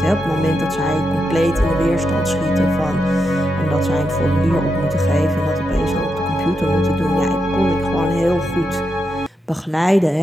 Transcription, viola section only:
0.00 0.31 C#4 soft
0.00 0.31 A4 soft
0.33 0.73 C#4 soft
0.33 0.73 A4 soft
0.74 1.15 C#4 soft
0.74 1.16 A4 soft
1.16 1.57 C#4 soft
1.16 1.57 A4 soft
1.58 1.98 C#4 soft
1.58 1.98 B4 soft
1.99 2.39 C#4 soft
1.99 2.39 B4 soft
2.41 2.82 C#4 soft
2.41 2.82 B4 soft
2.83 3.24 C#4 soft
2.83 3.24 B4 soft
3.25 3.66 C#4 soft
3.25 3.66 B4 soft
3.67 4.08 C#4 soft
3.67 4.08 B4 soft
4.09 4.49 C#4 soft
4.09 4.49 B4 soft
4.50 4.90 C#4 soft
4.50 4.91 B4 soft
4.92 5.32 C#4 soft
4.92 5.33 B4 soft
5.34 5.74 C#4 soft
5.34 5.75 B4 soft
5.76 6.16 C#4 soft
5.76 6.16 A4 soft
6.18 6.58 C#4 soft
6.18 6.58 A4 soft
6.59 7.00 C#4 soft
6.59 7.00 A4 soft
7.02 7.42 C#4 soft
7.02 7.42 A4 soft
7.43 7.83 C#4 soft
7.43 7.83 A4 soft
7.84 8.25 C#4 soft
7.84 8.24 A4 soft
8.25 8.66 C#4 soft
8.25 8.66 A4 soft
8.67 9.08 C#4 soft
8.67 9.07 A4 soft
9.09 9.26 C#4 soft
9.09 9.26 A4 soft

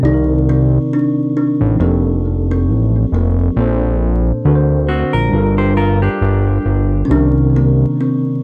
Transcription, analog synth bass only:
0.03 0.79 C2 loud
1.61 1.77 A1 medium
1.80 2.70 F1 loud
2.68 3.06 A1 loud
3.12 3.50 F1 medium
3.57 4.32 A#1 loud
4.45 5.04 D2 loud
5.14 5.30 A#1 medium
5.33 6.09 G1 loud
6.21 6.59 G1 loud
6.66 7.03 G1 medium
7.10 7.86 C2 loud

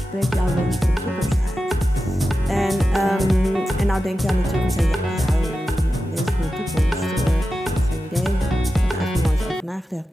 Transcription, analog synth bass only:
0.47 0.54 C#2 medium
0.57 0.75 B1 medium
0.82 0.91 F#1 loud
0.97 1.11 F#2 medium
1.22 1.28 C#2 medium
1.71 1.77 F#1 medium
2.06 2.62 F#1 medium
2.80 2.90 F#1 medium
2.95 3.09 F#2 medium
3.20 3.26 C#2 medium
3.70 3.76 F#1 medium
4.44 4.50 C#2 medium
4.54 4.71 B1 medium
4.79 4.88 F#1 loud
4.94 5.07 F#2 medium
5.19 5.25 C#2 medium
5.68 5.74 F#1 medium
6.77 6.86 F#1 medium
6.92 7.06 F#2 medium
7.17 7.23 C#2 medium
7.67 7.73 F#1 medium
8.41 8.47 C#2 medium
8.51 8.68 B1 medium
8.75 8.85 F#1 loud
8.90 9.04 F#2 medium
9.15 9.21 C#2 medium

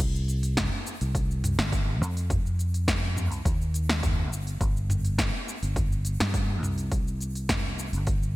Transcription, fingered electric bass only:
0.00 0.68 C2 medium
1.01 1.55 C2 medium
1.59 2.02 G1 loud
2.02 3.32 F2 medium
3.32 3.45 C2 medium
3.46 4.32 D#2 loud
4.32 4.56 G1 loud
4.61 5.30 G1 medium
5.63 6.16 G1 medium
6.21 6.63 G2 loud
6.63 7.94 C2 medium
7.93 8.35 G1 medium

